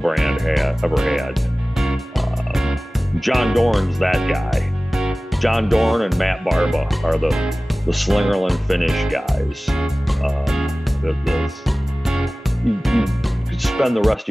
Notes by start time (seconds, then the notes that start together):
0.17 C2 C#4 F4 A#4 C#5, kick, closed hi-hat, cabasa
0.38 A#1, closed hi-hat, cabasa
0.57 A#1, kick, cross-stick, closed hi-hat
0.78 cabasa
0.97 C2 C#4 F4 A#4 C#5, kick, closed hi-hat, cabasa
1.18 muted clean electric guitar stroke, closed hi-hat, cabasa
1.36 A#1, kick, closed hi-hat, cabasa
1.76 C2 C#4 F4 A#4 C#5, kick, closed hi-hat, cabasa
1.99 closed hi-hat
2.16 A#1, kick, cross-stick, closed hi-hat
2.36 cabasa
2.55 C#2 C#4 F4 A#4 C#5, kick, closed hi-hat, cabasa
2.76 muted clean electric guitar stroke, closed hi-hat
2.95 F#1, kick, closed hi-hat, cabasa
3.34 G#1 C#4 F#4 A#4 C#5, kick, closed hi-hat, cabasa
3.56 F#1, closed hi-hat, cabasa
3.74 F#1, kick, cross-stick, closed hi-hat
3.95 cabasa
4.13 G#1 C#4 F#4 A#4 C#5, kick, closed hi-hat, cabasa
4.34 muted clean electric guitar stroke, closed hi-hat, cabasa
4.53 F#1, kick, closed hi-hat, cabasa
4.93 G#1 C#4 F#4 A#4 C#5, kick, closed hi-hat, cabasa
5.15 closed hi-hat
5.32 F#1, kick, cross-stick, closed hi-hat
5.53 cabasa
5.71 D#2 C#4 F#4 A#4 C#5, kick, open hi-hat, cabasa
5.93 muted clean electric guitar stroke, closed hi-hat
6.12 G#1, kick, closed hi-hat, cabasa
6.51 A#1 C4 D#4 G#4 C5, kick, closed hi-hat, cabasa
6.72 G#1, closed hi-hat, cabasa
6.91 G#1, kick, cross-stick, closed hi-hat
7.12 cabasa
7.31 A#1 C4 D#4 G#4 C5, kick, closed hi-hat, cabasa
7.51 muted clean electric guitar stroke, closed hi-hat, cabasa
7.70 G#1, kick, closed hi-hat, cabasa
8.10 A#1 C4 D#4 G#4 C5, kick, closed hi-hat, cabasa
8.33 closed hi-hat
8.49 G#1, kick, cross-stick, closed hi-hat
8.70 cabasa
8.88 G#1 C4 D#4 G#4 C5, kick, closed hi-hat, cabasa
9.10 muted clean electric guitar stroke, closed hi-hat
9.28 C#2, kick, closed hi-hat, cabasa
9.68 D#2 C#4 F4 G#4 C#5, kick, closed hi-hat, cabasa
9.89 C#2, closed hi-hat, cabasa
10.07 C#2, kick, cross-stick, closed hi-hat
10.29 cabasa
10.47 D#2 C#4 F4 G#4 C#5, kick, closed hi-hat, cabasa
10.68 muted clean electric guitar stroke, closed hi-hat, cabasa
10.87 C#2, kick, closed hi-hat, cabasa
11.27 D#2 C#4 F4 G#4 C#5, kick, closed hi-hat, cabasa
11.49 closed hi-hat
11.66 C#2, kick, cross-stick, closed hi-hat
11.87 cabasa
12.05 F1 C#4 F4 G#4 C#5, kick, closed hi-hat, cabasa
12.27 muted clean electric guitar stroke, closed hi-hat
12.46 A#1, kick, closed hi-hat, cabasa
12.85 C2 C#4 F4 A#4 C#5, kick, closed hi-hat, cabasa
13.06 A#1, closed hi-hat, cabasa
13.24 A#1, kick, cross-stick, closed hi-hat
13.46 cabasa
13.64 C#4 F4 A#4 C#5, kick, closed hi-hat, cabasa
13.85 muted clean electric guitar stroke, closed hi-hat, cabasa
14.04 C2, kick, closed hi-hat, cabasa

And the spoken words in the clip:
brand had ever had. Um, John Dorn's that guy. John Dorn and Matt Barba are the the Slingerland finish guys. Um, that's you, you could spend the rest